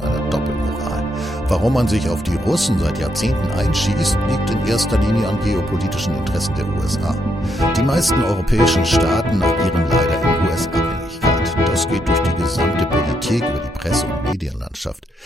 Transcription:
0.00 2.23 D2 soft
0.00 2.24 D2 soft
0.00 2.23 D4 soft
0.00 2.24 F4 soft
0.00 2.24 C5 soft
0.08 taiko medium
0.59 taiko medium
0.93 2.91 F5 soft
0.93 taiko medium
1.43 taiko medium
2.26 7.55 G1 medium
2.26 7.55 G2 soft
2.26 7.54 D4 soft
2.26 7.55 G4 medium
2.26 7.55 C5 soft
2.26 taiko medium
2.78 taiko medium
3.28 taiko medium
3.61 taiko medium
4.11 taiko medium
4.28 6.23 C5 soft
4.94 taiko medium
5.44 taiko medium
5.93 taiko medium
6.27 taiko medium
6.76 taiko medium
6.93 taiko high medium
7.09 taiko high medium
7.26 taiko high medium
7.43 taiko low medium
7.58 7.66 E1 medium
7.58 7.66 E2 medium
7.58 7.74 E4 medium
7.58 7.74 G#4 medium
7.58 7.75 B4 medium
7.58 taiko medium
7.76 7.83 E2 soft
7.76 7.82 E4 soft
7.76 7.83 E4 soft
7.76 7.85 G#4 soft
7.91 7.99 E1 soft
7.91 7.99 E2 soft
7.91 7.99 B3 soft
7.91 7.98 E4 soft
7.91 8.00 E4 soft
8.07 8.16 E2 medium
8.07 8.23 E4 medium
8.07 8.25 G#4 medium
8.07 8.25 B4 medium
8.07 taiko medium
8.58 8.66 E1 medium
8.58 8.65 E2 medium
8.58 8.74 E4 medium
8.58 8.74 G#4 medium
8.58 8.74 B4 medium
8.58 taiko medium
8.74 8.82 E2 soft
8.74 8.81 E4 soft
8.74 8.83 G#4 medium
8.91 8.99 E1 medium
8.91 8.98 E2 medium
8.91 9.06 E4 medium
8.91 9.07 G#4 medium
8.91 9.07 B4 medium
8.91 taiko medium
9.07 9.16 E2 soft
9.07 9.14 E4 medium
9.07 9.15 E4 medium
9.07 9.16 G#4 medium
9.25 9.32 E1 soft
9.25 9.33 E2 soft
9.25 9.32 B3 soft
9.25 9.31 E4 soft
9.25 9.32 E4 medium
9.41 9.50 E2 medium
9.41 9.56 E4 medium
9.41 9.57 G#4 medium
9.41 9.57 B4 medium
9.41 taiko medium
9.57 9.65 E1 soft
9.57 9.66 E2 medium
9.57 9.64 E4 soft
9.57 9.65 E4 medium
9.57 9.64 G#4 medium
9.57 11.52 B4 soft
9.74 9.82 E2 soft
9.74 9.81 B3 medium
9.74 9.80 E4 medium
9.74 9.82 E4 soft
9.90 9.98 E1 medium
9.90 9.98 E2 medium
9.90 10.05 E4 medium
9.90 10.06 G#4 medium
9.90 10.07 B4 medium
10.06 10.15 E2 soft
10.06 10.13 E4 medium
10.06 10.15 E4 medium
10.06 10.16 G#4 medium
10.22 10.31 E1 medium
10.22 10.31 E2 medium
10.22 10.38 E4 medium
10.22 10.40 G#4 medium
10.22 taiko medium
10.27 10.41 B4 medium
10.39 10.48 E2 soft
10.39 10.46 E4 soft
10.39 10.49 E4 soft
10.44 10.50 G#4 medium
10.55 10.65 E1 soft
10.55 10.64 E2 soft
10.55 10.64 B3 soft
10.55 10.62 E4 soft
10.60 10.66 E4 soft
10.72 10.81 E2 medium
10.72 10.88 E4 medium
10.72 10.89 G#4 medium
10.72 taiko medium
10.76 10.91 B4 medium
11.22 11.30 E1 medium
11.22 11.30 E2 medium
11.22 11.38 E4 medium
11.22 11.39 G#4 medium
11.22 11.40 B4 medium
11.22 taiko medium
11.39 11.47 E2 soft
11.39 11.46 E4 soft
11.39 11.47 E4 soft
11.43 11.49 G#4 soft
11.56 11.64 E1 medium
11.56 11.64 E2 medium
11.56 11.70 E4 medium
11.56 11.72 G#4 medium
11.56 11.73 B4 medium
11.56 taiko medium
11.71 11.80 E2 soft
11.71 11.78 E4 soft
11.71 11.81 E4 medium
11.76 11.82 G#4 soft
11.89 11.97 E1 soft
11.89 11.97 E2 soft
11.89 11.96 B3 soft
11.89 11.96 E4 soft
11.89 11.98 E4 soft
12.06 12.13 E2 medium
12.06 12.21 E4 medium
12.06 12.22 G#4 medium
12.06 12.23 B4 medium
12.06 taiko medium
12.23 12.30 E1 soft
12.23 12.30 E2 soft
12.23 12.30 E4 soft
12.23 12.31 E4 soft
12.23 12.32 G#4 soft
12.40 12.47 E2 soft
12.40 12.47 B3 medium
12.40 12.47 E4 soft
12.40 12.48 E4 soft
12.56 12.63 E1 medium
12.56 12.63 E2 medium
12.56 12.73 E4 medium
12.56 12.73 G#4 medium
12.56 12.73 B4 medium
12.74 12.81 E2 soft
12.74 12.81 E4 medium
12.74 12.81 E4 soft
12.74 12.81 G#4 soft
12.90 12.97 B1 medium
12.90 12.97 B2 medium
12.90 13.06 D4 medium
12.90 13.06 F#4 medium
12.90 13.06 D5 medium
12.90 taiko medium
13.07 13.14 B2 soft
13.07 13.14 D4 soft
13.07 13.15 D4 soft
13.07 13.14 C#5 soft
13.23 13.30 B1 soft
13.23 13.30 B2 soft
13.23 13.32 C#4 soft
13.23 13.31 D4 soft
13.23 13.31 B4 soft
13.40 13.47 B2 medium
13.40 13.56 D4 soft
13.40 13.56 F#4 medium
13.40 13.56 D5 soft
13.89 13.97 B1 medium
13.89 13.97 B2 medium
13.89 14.06 D4 medium
13.89 14.07 F#4 soft
13.89 14.05 D5 medium
13.89 taiko soft
14.07 14.14 B2 soft
14.07 14.14 D4 soft
14.07 14.16 D4 soft
14.07 14.14 C#5 soft
14.24 14.30 B1 soft
14.24 14.31 B2 medium
14.24 14.33 D4 soft
14.24 14.33 F#4 soft
14.24 14.33 D5 soft

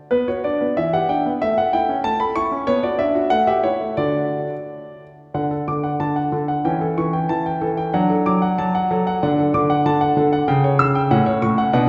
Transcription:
0.11 0.28 B3 medium
0.11 0.28 B4 medium
0.28 0.45 F#4 soft
0.28 0.45 C#5 medium
0.44 0.62 D4 soft
0.44 0.77 D5 medium
0.61 0.77 B3 soft
0.77 0.93 E3 medium
0.77 0.93 E5 medium
0.93 1.10 G4 soft
0.93 1.10 F#5 medium
1.09 1.27 D4 soft
1.09 1.29 G5 medium
1.26 1.42 B3 soft
1.42 1.57 A3 medium
1.42 1.58 E5 medium
1.58 1.74 A4 soft
1.58 1.74 F#5 medium
1.73 1.90 E4 soft
1.73 2.02 G5 medium
1.89 2.06 C#4 soft
2.04 2.20 A3 medium
2.04 2.20 A5 medium
2.20 2.37 A4 soft
2.20 2.36 B5 medium
2.36 2.53 E4 soft
2.36 2.68 C#6 medium
2.52 2.68 C#4 soft
2.67 2.83 B3 medium
2.67 2.84 C#5 medium
2.83 3.00 F#4 soft
2.83 3.00 D5 medium
2.99 3.17 D4 soft
2.99 3.31 E5 medium
3.15 3.32 F#4 soft
3.30 3.47 A3 medium
3.30 3.48 F#5 medium
3.47 3.65 G4 soft
3.47 3.65 E5 medium
3.63 3.82 E4 soft
3.63 3.95 C#5 medium
3.80 3.98 A3 soft
3.97 4.46 D3 soft
3.97 4.53 D4 soft
3.97 4.53 F#4 soft
3.97 5.01 D5 medium
5.34 5.66 D3 medium
5.34 6.61 D4 soft
5.34 5.52 F#5 medium
5.51 5.68 A4 soft
5.68 5.99 D3 medium
5.68 5.85 D6 soft
5.84 6.01 F#5 soft
6.00 6.31 D3 medium
6.00 6.17 A5 medium
6.16 6.33 F#5 medium
6.32 6.64 D3 medium
6.32 6.50 A4 soft
6.48 6.65 F#5 medium
6.65 6.96 E3 medium
6.65 7.89 C#4 soft
6.65 6.82 G5 medium
6.81 6.98 A4 medium
6.98 7.28 E3 medium
6.98 7.15 C#6 medium
7.13 7.30 G5 medium
7.29 7.60 E3 medium
7.29 7.46 A5 medium
7.46 7.63 G5 medium
7.61 7.92 E3 medium
7.61 7.78 A4 medium
7.77 7.93 G5 medium
7.94 8.25 F#3 medium
7.94 9.19 D4 medium
7.94 8.10 F#5 medium
8.10 8.27 A4 medium
8.26 8.57 F#3 medium
8.26 8.43 D6 medium
8.42 8.59 F#5 medium
8.58 8.89 F#3 medium
8.58 8.75 A5 medium
8.75 8.92 F#5 medium
8.91 9.22 F#3 medium
8.91 9.08 A4 medium
9.07 9.21 F#5 medium
9.23 9.53 D3 medium
9.23 10.44 D4 medium
9.23 9.39 F#5 medium
9.39 9.55 A4 medium
9.54 9.84 D3 medium
9.54 9.71 D6 medium
9.70 9.86 F#5 medium
9.86 10.15 D3 medium
9.86 10.02 A5 medium
10.01 10.17 F#5 medium
10.17 10.47 D3 medium
10.17 10.33 A4 medium
10.33 10.48 F#5 medium
10.48 10.78 C#3 medium
10.48 10.64 G5 medium
10.64 10.80 C#5 medium
10.79 11.10 C#3 medium
10.79 10.96 E6 medium
10.95 11.11 G5 medium
11.11 11.41 A2 medium
11.11 11.69 C#4 medium
11.11 11.27 F#5 medium
11.26 11.43 C#5 medium
11.42 11.72 A2 medium
11.42 11.59 C#6 medium
11.58 11.72 F#5 medium
11.73 11.88 B2 medium
11.73 11.88 D4 medium
11.73 11.88 F#5 medium

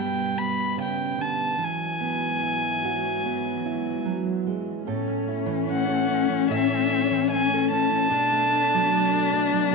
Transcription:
0.00 1.55 G2 medium
0.00 1.58 G2 medium
0.00 1.58 B2 medium
0.00 1.55 G3 medium
0.00 0.37 B3 medium
0.00 1.58 B3 medium
0.00 0.40 G5 medium
0.38 1.55 B3 medium
0.38 0.79 B5 medium
0.77 1.18 C#3 medium
0.82 1.23 G5 medium
1.18 1.59 D3 medium
1.18 1.66 A5 medium
1.58 4.82 G#2 medium
1.58 4.03 E3 medium
1.58 4.83 E3 medium
1.58 4.83 F#3 medium
1.64 4.06 G#5 medium
2.00 3.23 B3 medium
2.42 3.64 E4 medium
2.85 4.87 F#4 medium
3.26 4.82 B3 medium
3.66 4.82 E4 medium
4.05 4.45 F#3 medium
4.47 4.86 G#3 medium
4.85 8.07 A2 medium
4.85 6.48 A2 medium
4.85 8.07 A3 medium
4.85 8.07 C#4 medium
4.85 5.88 A4 medium
5.08 5.67 C#4 medium
5.28 6.90 E4 medium
5.46 6.28 E3 medium
5.69 6.08 C#4 medium
5.69 6.46 F#5 medium
5.89 6.50 A4 medium
6.09 6.69 C#4 medium
6.29 7.09 E3 medium
6.50 8.06 A2 medium
6.50 7.53 A4 medium
6.50 7.27 E5 medium
6.71 7.30 C#4 medium
6.93 8.08 E4 medium
7.11 7.89 E3 medium
7.31 7.70 C#4 medium
7.31 7.68 G#5 medium
7.54 8.11 A4 medium
7.71 8.06 C#4 medium
7.71 9.74 A5 loud
7.90 8.10 E3 medium
8.08 9.74 B2 medium
8.08 9.71 B2 medium
8.08 9.74 A3 medium
8.08 9.74 D4 medium
8.08 9.74 D4 loud
8.08 9.14 A4 medium
8.32 8.93 A3 medium
8.53 9.74 D4 medium
8.74 9.52 F#3 medium
8.93 9.32 A3 medium
9.14 9.72 A4 medium
9.33 9.74 A3 medium
9.52 9.74 F#3 medium

